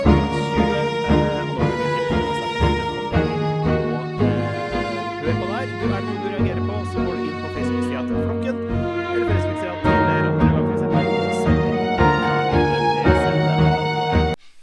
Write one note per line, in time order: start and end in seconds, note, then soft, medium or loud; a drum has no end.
0.00 0.55 F3 medium
0.00 0.81 F4 medium
0.00 1.07 G#4 medium
0.00 1.58 F5 medium
0.00 1.84 G#5 medium
0.04 0.13 D2 loud
0.04 3.17 D3 medium
0.04 0.14 D3 medium
0.04 0.13 G#3 medium
0.04 0.13 F4 medium
0.04 1.58 A#4 loud
0.04 0.13 F5 medium
0.31 2.86 D4 medium
0.56 0.64 D2 medium
0.56 0.65 D3 medium
0.56 2.61 F3 medium
0.56 0.65 G#3 medium
0.56 0.65 F4 medium
0.56 0.65 F5 medium
0.83 1.33 F4 medium
1.07 1.15 D2 medium
1.07 1.17 D3 medium
1.07 1.17 G#3 medium
1.07 1.16 F4 medium
1.07 3.17 G#4 medium
1.07 1.16 F5 medium
1.34 2.35 F4 medium
1.59 1.67 D2 medium
1.59 1.68 D3 medium
1.59 1.68 G#3 medium
1.59 1.68 F4 medium
1.59 2.10 B4 loud
1.59 2.09 F5 medium
1.59 1.68 F5 medium
1.85 3.18 G#5 medium
2.09 2.18 D2 medium
2.09 2.19 D3 medium
2.09 2.19 G#3 medium
2.09 2.19 F4 medium
2.09 3.13 A#4 loud
2.09 3.18 F5 medium
2.09 2.19 F5 medium
2.36 3.18 F4 medium
2.60 2.68 D2 medium
2.60 2.69 D3 medium
2.60 3.18 F3 medium
2.60 2.70 G#3 medium
2.60 2.70 F4 medium
2.60 2.69 F5 medium
2.87 3.18 D4 medium
3.13 3.21 D#2 medium
3.13 4.23 D#3 medium
3.13 3.22 D#3 medium
3.13 3.21 A#3 medium
3.13 3.22 F#4 medium
3.13 3.65 G#4 loud
3.13 3.22 D#5 medium
3.40 4.23 A#3 medium
3.66 3.74 D#2 medium
3.66 3.75 D#3 medium
3.66 3.74 A#3 medium
3.66 4.23 D#4 medium
3.66 4.19 F#4 medium
3.66 3.75 F#4 medium
3.66 3.74 D#5 medium
3.93 4.23 F#4 medium
4.18 4.26 G#1 medium
4.18 5.25 G#2 medium
4.18 4.27 G#2 medium
4.18 4.27 B3 medium
4.18 5.24 F4 loud
4.18 4.27 G#4 medium
4.18 4.26 F5 medium
4.45 5.53 G#3 medium
4.72 4.80 G#1 medium
4.72 4.81 G#2 medium
4.72 4.80 B3 medium
4.72 5.31 B3 medium
4.72 4.80 G#4 medium
4.72 4.80 F5 medium
4.99 6.44 F4 medium
5.25 5.35 G#1 medium
5.25 6.44 G#2 medium
5.25 5.35 G#2 medium
5.25 5.34 A#3 medium
5.25 5.80 F4 medium
5.25 5.34 A#4 medium
5.25 5.35 D5 medium
5.54 6.44 G#3 medium
5.81 5.90 G#1 medium
5.81 5.90 G#2 medium
5.81 5.89 A#3 medium
5.81 6.95 A#3 soft
5.81 6.10 F#4 medium
5.81 5.89 A#4 medium
5.81 5.90 D5 medium
6.10 6.43 D4 soft
6.10 6.39 G#4 medium
6.38 6.47 F#1 medium
6.38 9.89 F#2 medium
6.38 6.47 F#2 medium
6.38 6.46 A#3 medium
6.38 8.70 F#4 medium
6.38 6.46 A#4 medium
6.38 6.46 D#5 medium
6.67 10.57 F#3 medium
6.96 7.06 F#1 medium
6.96 7.05 F#2 medium
6.96 7.04 A#3 medium
6.96 9.55 A#3 medium
6.96 7.04 A#4 medium
6.96 7.05 D#5 medium
7.26 7.83 D#4 medium
7.54 7.63 F#1 medium
7.54 7.64 F#2 medium
7.54 8.09 B3 medium
7.54 8.97 A#4 medium
7.54 7.64 D#5 medium
7.84 9.26 D#4 medium
8.12 8.21 F#1 medium
8.12 8.21 F#2 medium
8.12 8.70 A#3 medium
8.12 8.69 D#5 medium
8.12 8.22 D#5 soft
8.41 11.72 A#5 medium
8.70 8.79 F#1 medium
8.70 8.79 F#2 medium
8.70 9.28 F4 medium
8.70 12.03 D#5 medium
8.70 8.78 D#5 medium
8.98 10.92 A#4 medium
9.28 9.36 F#1 medium
9.28 9.36 F#2 medium
9.28 10.11 D#4 soft
9.28 9.84 D#4 medium
9.28 9.36 D#5 soft
9.56 10.37 A#3 soft
9.84 9.93 D#2 medium
9.84 12.03 D#3 medium
9.84 9.93 D#3 medium
9.84 10.28 F#3 medium
9.84 11.95 F#3 medium
9.84 9.93 A#3 medium
9.84 10.27 D#4 medium
9.84 9.94 D#4 medium
9.84 9.92 F#4 medium
9.84 9.92 A#4 medium
9.84 10.28 A#4 medium
9.84 11.95 A#4 medium
9.84 tam-tam medium
10.12 12.03 D#4 medium
10.38 10.48 D#2 medium
10.38 10.47 D#3 medium
10.38 12.51 A#3 medium
10.38 10.48 A#3 medium
10.38 10.48 D#4 medium
10.38 10.48 F#4 medium
10.38 10.48 A#4 medium
10.66 11.18 F#4 medium
10.92 11.01 D#2 medium
10.92 11.00 D#3 medium
10.92 11.01 A#3 medium
10.92 11.01 D#4 medium
10.92 11.00 F#4 medium
10.92 11.00 A#4 medium
10.92 14.11 A#4 medium
10.92 11.48 F5 medium
10.92 11.43 F5 loud
11.19 12.03 F#4 medium
11.45 11.54 D#2 medium
11.45 11.54 D#3 medium
11.45 11.53 A#3 medium
11.45 11.53 D#4 medium
11.45 11.53 F#4 medium
11.45 11.54 A#4 medium
11.45 11.74 D#5 medium
11.45 11.73 D#5 medium
11.45 12.03 F#5 medium
11.72 12.01 F#5 medium
11.72 11.99 F#5 loud
11.72 14.34 A#5 medium
11.98 12.07 D2 medium
11.98 12.07 D3 medium
11.98 13.10 D3 medium
11.98 12.40 F3 medium
11.98 13.06 F3 medium
11.98 12.06 A#3 medium
11.98 12.06 F4 medium
11.98 12.40 F4 medium
11.98 12.06 A#4 medium
11.98 12.40 A#4 medium
11.98 13.03 A#4 medium
11.98 12.27 A#5 loud
11.98 12.26 A#5 medium
12.25 13.10 G#3 medium
12.25 12.52 F#5 medium
12.25 12.52 F#5 loud
12.51 12.60 D2 medium
12.51 12.61 D3 medium
12.51 13.32 A#3 medium
12.51 12.60 A#3 medium
12.51 12.59 F4 medium
12.51 12.60 F4 medium
12.51 12.59 A#4 medium
12.51 13.05 G#5 medium
12.51 13.06 G#5 loud
12.79 13.10 F4 medium
13.04 13.14 D#2 medium
13.04 14.34 D#3 medium
13.04 13.14 D#3 medium
13.04 14.34 D#3 medium
13.04 13.13 F#3 medium
13.04 13.47 F#3 medium
13.04 13.12 D#4 medium
13.04 13.47 D#4 medium
13.04 13.13 F#4 medium
13.04 13.46 A#4 medium
13.04 13.13 A#4 medium
13.04 14.34 A#4 medium
13.04 14.34 F#5 medium
13.04 14.34 F#5 loud
13.33 14.34 A#3 medium
13.57 13.67 D#2 medium
13.57 13.67 D#3 medium
13.57 13.67 F#3 medium
13.57 13.67 D#4 medium
13.57 14.34 D#4 medium
13.57 13.65 F#4 medium
13.57 13.65 A#4 medium
13.85 14.34 F#4 medium
14.10 14.21 D#2 medium
14.10 14.20 D#3 medium
14.10 14.20 F#3 medium
14.10 14.20 D#4 medium
14.10 14.19 F#4 medium
14.10 14.18 A#4 medium
14.10 14.34 A#4 medium